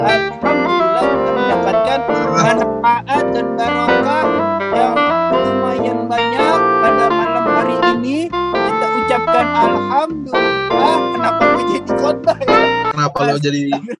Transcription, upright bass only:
X:1
M:3/4
L:1/8
Q:"Swing" 1/4=168
K:Gdor
V:1 name="Upright bass" clef=bass
D,,2 F,,2 E,,2 | D,,2 F,,2 _E,,2 | D,,2 C,,2 B,,,2 | D,,2 F,,2 A,,2 |
G,,2 E,,2 F,,2 | G,,2 A,,2 A,,,2 | B,,,2 D,,2 C,,2 | B,,,2 A,,,2 C,,2 |
D,,2 E,,2 F,,2 | G,, z D,, z C,,2 | B,,,2 A,,,2 G,,,2 | B,,,2 A,,,2 B,,,2 |]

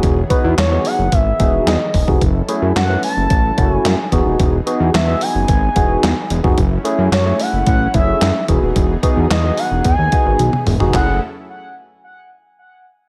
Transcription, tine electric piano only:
X:1
M:4/4
L:1/16
Q:1/4=110
K:F#dor
V:1 name="Tine electric piano"
[B,DFG] z [B,DFB]2 z [B,DFG]3 z2 [B,DFG]3 z2 [B,DFG] | z2 [A,CEG]2 z [A,CEB]3 z2 [A,CEF]3 z [B,DFG]2- | [B,DFG] z [B,DFG]2 z [B,DFG]3 z2 [B,DFG]3 z2 [B,DFG] | z2 [A,CEG]2 z [A,CEG]3 z2 [A,CEG]3 z [B,DFG]2- |
[B,DFG] z [B,DFG]2 z [B,DFG]3 z2 [B,DFG]3 z2 [B,DFG] | [A,CEG]2 z12 z2 |]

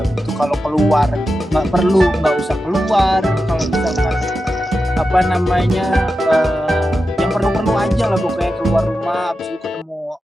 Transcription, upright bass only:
X:1
M:4/4
L:1/16
Q:1/4=122
K:Amix
V:1 name="Upright bass" clef=bass
A,,,2 z4 A,,,4 E,,3 F,,, E,,2 | D,,2 z4 D,,4 A,,,3 C,, C,,2 | B,,,2 z4 B,,,4 F,,3 A,,, ^D,,2 | E,,2 z4 E,,4 B,,,3 C,, B,,,2 |
A,,,2 z4 A,,,2 z8 |]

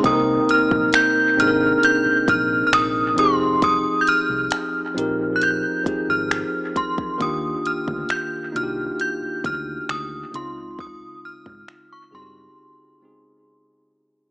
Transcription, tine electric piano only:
X:1
M:4/4
L:1/8
Q:1/4=67
K:Cm
V:1 name="Tine electric piano"
[C,B,CE=AB]3 [C,CDE_AB]3 z [F,CEGA]- | [F,CEGA]2 z [F,CEGB]2 [F,CEGA]3 | [E,B,DFG]3 [B,DEF^FG]3 z [_D,A,CE=F]- | [_D,A,CEF]2 z [D,CE^FGA]2 [D,A,CEA]3 |]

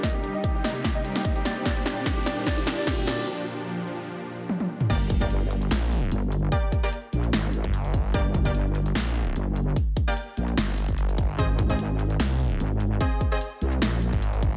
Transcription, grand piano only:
X:1
M:4/4
L:1/16
Q:"Swing 16ths" 1/4=148
K:Gphr
V:1 name="Grand piano"
e G G e G G e G G e G G e G d G | d G G d G G d G d G G d G G d G | z16 | z16 |
z16 | z16 | z16 | z16 |
z16 |]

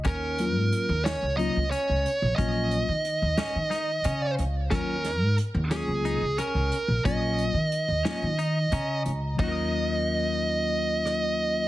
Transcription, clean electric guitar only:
X:1
M:7/8
L:1/8
Q:1/4=90
K:Ebm
V:1 name="Clean electric guitar"
D2 z D E D2 | D2 z D E D2 | D2 z D E D2 | D2 z D E D2 |
[EGBe]6- [EGBe] |]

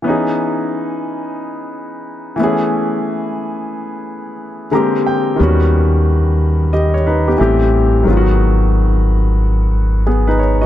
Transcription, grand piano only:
X:1
M:4/4
L:1/16
Q:"Swing 16ths" 1/4=90
K:C#m
V:1 name="Grand piano"
z16 | z12 ^a2 =g2 | z8 [=Gd] c [DB] [B,G]2 z3 | z12 [B,G] [DB] c [Fd] |]
V:2 name="Grand piano"
[E,B,CDG]12- [E,B,CDG]2 [E,A,B,CG]2- | [E,A,B,CG]12 [=D,G,^A,^B,=G]4 | [D,=G,B,CF]12 [E,G,A,=C=G]4 | [D,F,G,B,^EF]16 |]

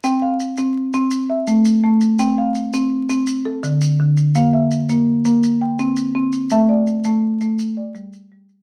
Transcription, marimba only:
X:1
M:12/8
L:1/8
Q:3/8=111
K:Cmix
V:1 name="Marimba"
g f3 z3 e3 z2 | g f3 z3 A3 z2 | f e3 z3 g3 z2 | e d3 z3 d3 z2 |]
V:2 name="Marimba"
C2 z C2 C z2 A,2 A,2 | C2 z C2 C z2 D,2 D,2 | B,2 z B,2 B, z2 C2 C2 | A,2 z A,2 A, z2 G,2 G,2 |]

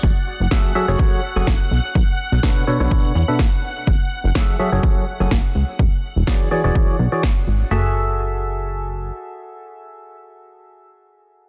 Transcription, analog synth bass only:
X:1
M:4/4
L:1/16
Q:"Swing 16ths" 1/4=125
K:F#m
V:1 name="Analog synth bass" clef=bass
F,,, z2 F,,, z3 F,,, z3 F,,, F,,, z B,,, z | B,,, z2 B,,, z3 B,,, z2 E,, z4 z | F,,, z2 F,,, z3 F,,, z3 F,,, F,,, z C,, z | E,,, z2 E,,, z3 E,,, z2 B,,, z3 G,,, z |
F,,,12 z4 | z16 |]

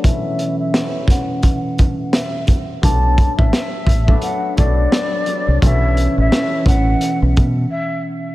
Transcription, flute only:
X:1
M:4/4
L:1/16
Q:"Swing 16ths" 1/4=86
K:Amix
V:1 name="Flute"
e3 e3 f3 z3 e2 z2 | a3 e4- e f2 d6 | e3 e3 f3 z3 e2 z2 |]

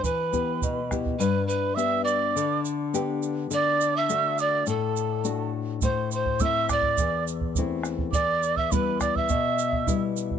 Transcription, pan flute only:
X:1
M:2/4
L:1/16
Q:1/4=104
K:G
V:1 name="Pan flute"
B6 z2 | B2 B2 e2 d2- | d2 z6 | d3 e3 d2 |
A6 z2 | c2 c2 e2 d2- | d2 z6 | d3 e B2 d e- |
e4- e z3 |]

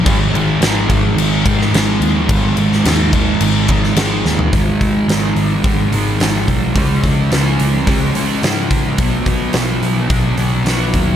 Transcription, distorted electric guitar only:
X:1
M:4/4
L:1/8
Q:1/4=108
K:G#dor
V:1 name="Distorted electric guitar" clef=bass
[G,,D,G,] [D,G,] [G,,D,G,] [D,G,]2 [D,G,] [G,,D,G,]2 | [G,,D,G,] [D,G,] [G,,D,G,] [D,G,]2 [D,G,] [G,,D,G,]2 | [G,,D,G,]2 [G,,D,G,]2 [G,,D,G,] [D,G,] [G,,D,G,]2 | [C,G,C]2 [C,G,C]2 [C,G,C] [G,C] [C,G,C]2 |
[B,,F,B,]2 [B,,F,B,]2 [B,,F,B,] [F,B,] [B,,F,B,]2 |]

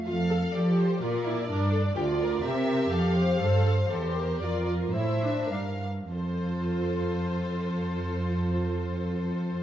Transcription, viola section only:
X:1
M:3/4
L:1/8
Q:1/4=116
K:F
V:1 name="Viola section"
F A G2 F E | D2 F2 G2- | G2 A A G2 | F2 E D D z |
F6- | F6 |]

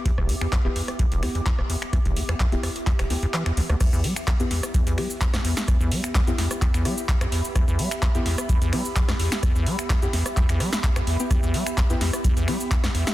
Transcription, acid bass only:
X:1
M:4/4
L:1/16
Q:1/4=128
K:Ephr
V:1 name="Acid bass" clef=bass
E,, E,,, F,, E,, F,, E,,, E,, z E,, E,,, F,, E,, F,, E,,, E,, z | E,, E,,, F,, E,, F,, E,,, E,, z E,, E,,, D,, E,, E, E,, D,, D,, | E,, E,, G, z E,, F,, E,, z E,, E,, G, z E,, F,, E,, z | E,, E,, G, z E,, F,, E,, z E,, E,, G, z E,, F,, E,, z |
E,, E,, G, z E,, F,, E,, z E,, E,, G, z E,, F,, E,, z | E,, E,, G, z E,, F,, E,, z E,, E,, G, z E,, F,, E,, z | E,, E,, G, z E,, F,, E,, z E,, E,, G, z E,, F,, E,, z |]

